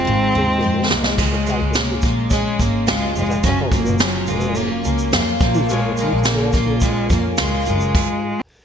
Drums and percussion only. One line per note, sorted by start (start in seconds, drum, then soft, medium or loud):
0.90 snare medium
1.04 snare medium
1.18 kick loud
1.18 crash medium
1.47 shaker soft
1.74 snare loud
1.74 shaker medium
2.02 kick medium
2.02 shaker soft
2.30 kick medium
2.30 shaker medium
2.60 kick medium
2.60 shaker medium
2.88 snare loud
2.88 shaker medium
3.16 shaker soft
3.31 shaker soft
3.44 kick medium
3.44 shaker medium
3.72 kick medium
3.72 shaker soft
3.86 shaker soft
3.99 snare loud
3.99 shaker medium
4.27 shaker soft
4.41 shaker soft
4.55 shaker medium
4.84 shaker medium
4.98 shaker medium
5.12 snare loud
5.12 shaker medium
5.40 kick loud
5.40 shaker soft
5.54 shaker soft
5.69 shaker medium
5.97 shaker soft
6.24 snare loud
6.24 shaker medium
6.52 kick medium
6.52 shaker medium
6.81 kick medium
6.81 shaker medium
7.10 kick medium
7.10 shaker medium
7.37 snare loud
7.37 shaker medium
7.66 shaker soft
7.80 shaker soft
7.95 kick loud
7.95 crash medium